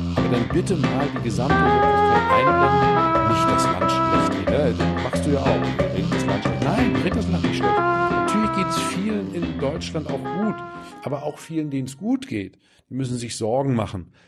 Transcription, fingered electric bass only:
0.00 0.11 F2 medium
0.18 0.44 C2 medium
0.51 1.04 C2 medium
1.17 1.44 C2 medium
1.50 1.76 E2 loud
1.83 2.36 F2 medium
2.49 2.75 F2 medium
2.82 3.09 C2 medium
3.15 3.68 C2 medium
3.82 4.08 C2 medium
4.14 4.40 G2 loud
4.47 5.00 F2 medium
5.14 5.40 F2 medium
5.46 5.72 C2 medium
5.79 6.32 C2 medium
6.45 6.72 C2 medium
6.78 7.05 G2 medium
7.11 7.37 F2 medium
7.44 7.71 C2 medium
7.77 8.04 C2 medium
8.10 8.36 G#2 medium
8.43 8.70 C2 medium
8.77 9.03 G2 medium
9.09 9.36 G2 medium
9.43 9.69 E2 medium
9.76 10.02 F2 medium
10.10 10.36 C2 medium
10.42 10.69 C2 medium
10.75 11.02 G#2 loud
11.08 11.35 C2 medium
11.41 11.68 G2 medium
11.75 12.01 G2 medium
12.08 12.35 E2 medium

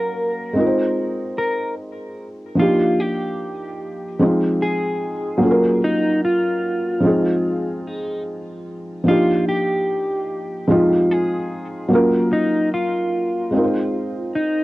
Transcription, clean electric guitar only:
0.00 1.33 A#4 medium
1.38 1.74 A#4 medium
2.60 3.00 F4 medium
3.00 4.58 G4 medium
4.62 5.79 G#4 medium
5.84 6.20 D#4 medium
6.25 7.87 F4 medium
7.87 8.23 D#4 medium
9.08 9.44 F4 medium
9.49 11.11 G4 medium
11.11 12.28 G#4 medium
12.33 12.69 D#4 medium
12.74 14.31 F4 medium
14.35 14.64 D#4 medium

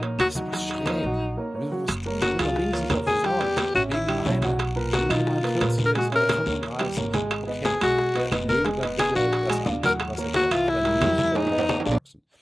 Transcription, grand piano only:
0.02 0.30 A#3 medium
0.02 0.30 A#4 medium
0.02 0.30 C#5 medium
0.36 0.50 F#3 medium
0.36 0.50 F#4 medium
0.36 0.50 F#5 medium
0.54 0.81 F#3 medium
0.54 0.82 F#4 medium
0.54 0.81 F#5 medium
0.89 1.02 A#3 medium
0.89 1.02 A#4 medium
0.89 1.02 C#5 medium
1.05 1.32 F#3 medium
1.05 1.32 F#4 medium
1.05 1.33 F#5 medium
1.37 1.51 A#3 medium
1.37 1.52 A#4 medium
1.37 1.52 C#5 medium
1.55 1.69 A#3 medium
1.55 1.69 A#4 medium
1.55 1.69 C#5 medium
1.71 1.85 F#3 medium
1.71 1.86 F#4 medium
1.71 1.86 F#5 medium
2.06 2.34 A#3 medium
2.06 2.34 A#4 medium
2.06 2.34 C#5 medium
2.38 2.67 F#3 medium
2.38 2.67 G#4 medium
2.38 2.67 F5 medium
2.73 2.87 A#3 medium
2.73 2.87 A#4 medium
2.73 2.87 C#5 medium
2.90 3.18 A#3 medium
2.90 3.18 A#4 medium
2.90 3.18 C#5 medium
3.24 3.38 G3 medium
3.24 3.38 G4 medium
3.24 3.38 G5 medium
3.41 3.69 B3 medium
3.41 3.69 B4 medium
3.41 3.69 D5 medium
3.74 4.02 C#4 medium
3.74 4.03 C#5 medium
3.74 4.03 E5 medium
4.08 4.22 G3 medium
4.08 4.22 G4 medium
4.08 4.23 G5 medium
4.26 4.40 C#4 medium
4.26 4.40 C#5 medium
4.26 4.40 E5 medium
4.43 4.70 F#3 medium
4.43 4.71 F#4 medium
4.43 4.71 F#5 medium
4.76 5.04 A#2 medium
4.76 5.04 A#4 medium
4.76 5.04 B4 medium
5.09 5.37 F#3 medium
5.09 5.38 D#4 medium
5.09 5.38 D#5 medium
5.44 5.58 A#3 medium
5.44 5.58 A#4 medium
5.44 5.58 B4 medium
5.61 5.89 A#2 medium
5.61 5.89 A#4 medium
5.61 5.89 B4 medium
5.96 6.09 G#3 medium
5.96 6.09 G#4 medium
5.96 6.10 G#5 medium
6.12 6.40 C#4 medium
6.12 6.40 C#5 medium
6.12 6.40 E5 medium
6.46 6.74 A#3 medium
6.46 6.74 A#4 medium
6.46 6.74 C#5 medium
6.80 6.94 G3 medium
6.80 6.94 G4 medium
6.80 6.94 G5 medium
6.97 7.11 A#3 medium
6.97 7.11 A#4 medium
6.97 7.11 C#5 medium
7.14 7.41 G#3 medium
7.14 7.41 G#4 medium
7.14 7.42 G#5 medium
7.47 7.75 B3 medium
7.47 7.75 B4 medium
7.47 7.75 D#5 medium
7.81 8.09 G#3 medium
7.81 8.09 G#4 medium
7.81 8.09 G#5 medium
8.15 8.29 B3 medium
8.15 8.29 B4 medium
8.15 8.29 D#5 medium
8.32 8.59 B3 medium
8.32 8.59 B4 medium
8.32 8.60 D#5 medium
8.65 8.79 G#3 medium
8.65 8.79 G#4 medium
8.65 8.80 G#5 medium
8.82 9.10 B3 medium
8.82 9.10 B4 medium
8.82 9.10 D#5 medium
9.15 9.43 D4 medium
9.15 9.43 D5 medium
9.15 9.43 F5 medium
9.50 9.64 G#3 medium
9.50 9.64 G#4 medium
9.50 9.64 G#5 medium
9.67 9.81 D4 medium
9.67 9.81 D5 medium
9.67 9.81 F5 medium
9.84 10.12 F#3 medium
9.84 10.12 F#4 medium
9.84 10.12 F#5 medium
10.18 10.45 A#3 medium
10.18 10.46 A#4 medium
10.18 10.46 C#5 medium
10.51 10.79 E3 medium
10.51 10.79 E4 medium
10.51 10.79 E5 medium
10.84 10.98 G3 medium
10.84 10.98 G4 medium
10.84 10.98 A#4 medium
11.01 11.29 G3 medium
11.01 11.29 G4 medium
11.01 11.29 A#4 medium
11.35 11.49 G#3 medium
11.35 11.50 G#4 medium
11.35 11.49 G#5 medium
11.52 11.80 B3 medium
11.52 11.80 B4 medium
11.52 11.80 D#5 medium
11.85 11.98 D4 medium
11.85 11.98 D5 medium
11.85 11.98 F5 medium

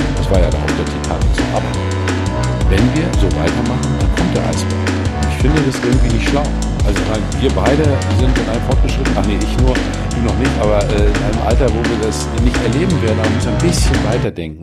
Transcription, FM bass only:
0.52 1.38 D2 loud
1.39 1.72 B1 loud
1.74 2.25 F#2 loud
2.79 3.12 B1 loud
3.31 3.92 D2 loud
3.92 4.17 C#2 loud
4.18 4.52 B1 loud
4.53 5.04 F#2 loud
6.10 6.96 A1 loud
6.97 7.31 F#1 loud
7.32 7.83 C#2 loud
8.37 8.70 F#1 loud
8.89 9.50 A1 loud
9.50 9.75 G#1 loud
9.76 10.10 F#1 loud
10.11 10.62 C#2 loud
11.33 11.49 C#2 loud
11.68 12.29 D2 loud
12.29 12.54 C#2 loud
12.55 12.89 B1 loud
12.90 13.41 F#2 loud
13.95 14.24 B1 loud

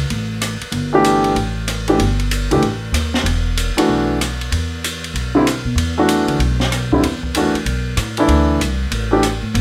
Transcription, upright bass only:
0.10 0.58 A1 medium
0.62 muted upright bass stroke soft
0.72 1.32 G1 medium
1.35 1.96 A1 medium
1.99 2.47 G1 medium
2.51 2.61 C#2 medium
2.62 2.92 A1 medium
2.92 3.22 D#2 medium
3.24 3.72 E1 medium
3.76 muted upright bass stroke soft
3.88 4.48 B1 medium
4.52 5.11 E2 medium
5.14 5.62 B1 medium
5.65 5.75 B2 medium
5.75 6.24 E2 medium
6.28 6.38 D2 medium
6.39 6.99 B1 medium
7.03 7.50 E2 medium
7.54 muted upright bass stroke soft
7.65 7.95 B1 medium
7.97 8.26 A2 medium
8.28 8.58 D2 medium
8.60 8.89 C2 medium
8.91 9.39 A1 medium
9.42 9.53 A2 medium
9.54 9.61 G1 medium

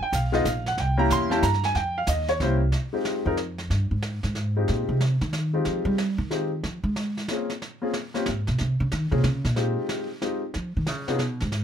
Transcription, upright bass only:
0.00 muted upright bass stroke soft
0.13 0.44 B1 medium
0.45 0.77 A#1 loud
0.77 1.09 C2 medium
1.11 1.42 E2 loud
1.43 1.74 G2 medium
1.75 2.07 F2 medium
2.08 2.39 D#2 loud
2.40 2.72 C2 medium
3.26 3.67 F2 medium
3.70 3.91 G2 medium
3.91 4.23 G#2 medium
4.24 4.65 G#2 medium
4.69 4.88 A#2 medium
4.89 5.21 C3 medium
5.21 5.63 D#3 medium
5.67 5.84 F3 medium
5.85 6.18 G3 loud
6.18 6.60 D#3 medium
6.64 6.83 F3 medium
6.84 7.25 G#3 medium
8.28 8.48 G#2 medium
8.48 8.59 B2 medium
8.61 8.80 C3 medium
8.80 8.91 C#3 medium
8.92 9.11 D#3 medium
9.12 9.23 C3 loud
9.24 9.44 C#3 loud
9.45 9.75 A#2 medium
10.55 10.75 F3 medium
10.77 10.88 D#3 medium
10.88 11.08 C#3 medium
11.08 11.21 C3 medium
11.21 11.40 B2 medium
11.42 11.63 G#2 medium

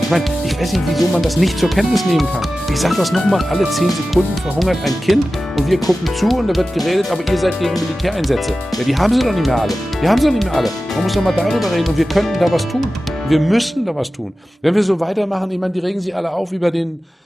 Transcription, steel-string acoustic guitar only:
0.00 0.25 D4 loud
0.51 0.62 B3 medium
0.87 1.10 D4 medium
1.47 1.70 E4 medium
1.84 2.18 F#4 medium
2.44 2.56 D4 medium
2.80 3.03 E4 medium
3.41 3.64 D4 loud
3.77 4.11 D4 medium
4.37 4.49 F#4 medium
4.73 4.96 E4 medium
9.21 9.44 D4 medium
9.57 9.91 E4 medium
10.17 10.29 D4 medium
10.54 10.77 E4 medium
11.14 11.37 D4 loud
11.50 11.84 E4 medium
12.10 12.22 D4 medium
12.47 12.70 E4 medium
13.07 13.30 D4 medium

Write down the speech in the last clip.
Ich meine, ich weiß nicht, wieso man das nicht zur Kenntnis nehmen kann. Ich sage das nochmal, alle zehn Sekunden verhungert ein Kind und wir gucken zu und da wird geredet, aber ihr seid gegen Militäreinsätze. Ja, die haben sie doch nicht mehr alle. Die haben sie doch nicht mehr alle. Man muss doch mal darüber reden und wir könnten da was tun. Und wir müssen da was tun. Wenn wir so weitermachen, ich meine, die regen sich alle auf über den